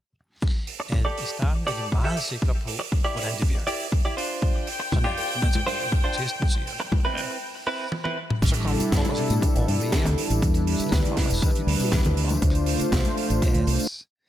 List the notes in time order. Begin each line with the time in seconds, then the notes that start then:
0.42 kick
0.67 open hi-hat
0.80 muted clean electric guitar stroke
0.92 muted clean electric guitar stroke, kick
1.05 G4 A4 D5
1.18 open hi-hat
1.42 kick
1.67 G4 A4 D5, open hi-hat
1.92 kick
2.04 G4 A4 E5
2.17 open hi-hat
2.29 muted clean electric guitar stroke
2.42 kick
2.67 open hi-hat
2.79 muted clean electric guitar stroke
2.92 muted clean electric guitar stroke, kick
3.04 E4 G4 D5
3.17 open hi-hat
3.42 kick
3.67 E4 G4 D5, open hi-hat
3.80 open hi-hat
3.92 kick
4.05 E4 G4 D5
4.17 D4 F4 C5, open hi-hat
4.41 G5, kick
4.67 open hi-hat
4.80 muted clean electric guitar stroke
4.92 muted clean electric guitar stroke, kick, high conga
5.04 D4 F4 G4
5.17 open hi-hat
5.42 kick
5.55 high conga
5.67 D4 F4 C5, open hi-hat
5.92 kick
6.04 D4 F4 C5
6.17 open hi-hat
6.29 muted clean electric guitar stroke
6.42 kick
6.67 open hi-hat
6.80 muted clean electric guitar stroke
6.92 muted clean electric guitar stroke, kick, high conga
7.05 C4 E4 B4
7.17 open hi-hat
7.67 C4 E4 B4
7.92 high tom
8.04 C4 E4 B4, high tom
8.30 muted clean electric guitar stroke, mid tom
8.41 A1 G3 D4 E4 A4, kick, closed hi-hat, crash, tambourine
8.54 closed hi-hat, tambourine
8.68 open hi-hat
8.80 muted fingered electric bass stroke, closed hi-hat, tambourine
8.92 G2, kick, snare, closed hi-hat, tambourine
9.05 closed hi-hat, tambourine, high conga
9.17 open hi-hat
9.30 A2, closed hi-hat, tambourine
9.42 muted fingered electric bass stroke, kick, closed hi-hat, tambourine
9.56 A1, closed hi-hat, tambourine
9.68 G2, open hi-hat
9.80 closed hi-hat, tambourine
9.92 kick, snare, closed hi-hat, tambourine
10.05 D2, closed hi-hat, tambourine, low conga
10.17 G3 D4 E4 A4, open hi-hat
10.30 A1, closed hi-hat, tambourine, high conga
10.42 E2 G3 D4 E4 B4, kick, closed hi-hat, tambourine
10.54 closed hi-hat, tambourine
10.67 open hi-hat
10.80 muted fingered electric bass stroke, closed hi-hat, tambourine
10.92 D2, kick, snare, closed hi-hat, tambourine
11.05 closed hi-hat, tambourine, high conga
11.17 muted fingered electric bass stroke, kick, snare, open hi-hat
11.30 E1, closed hi-hat, tambourine
11.42 kick, closed hi-hat, tambourine
11.55 closed hi-hat, tambourine
11.67 D2, open hi-hat
11.80 muted fingered electric bass stroke, open hi-hat, tambourine
11.92 E2, kick, snare, closed hi-hat, tambourine
12.04 D2, closed hi-hat, tambourine, low conga
12.17 A3 D4 F4 C5, open hi-hat
12.29 closed hi-hat, tambourine, high conga
12.41 D2 A3 D4 F4 C5, kick, closed hi-hat, tambourine
12.55 closed hi-hat, tambourine
12.66 open hi-hat
12.80 muted fingered electric bass stroke, closed hi-hat, tambourine
12.92 C2, kick, snare, closed hi-hat, tambourine
13.05 closed hi-hat, tambourine, high conga
13.17 open hi-hat
13.30 A1, closed hi-hat, tambourine
13.42 kick, closed hi-hat, tambourine
13.54 D2, closed hi-hat, tambourine
13.67 C2, open hi-hat
13.79 closed hi-hat, tambourine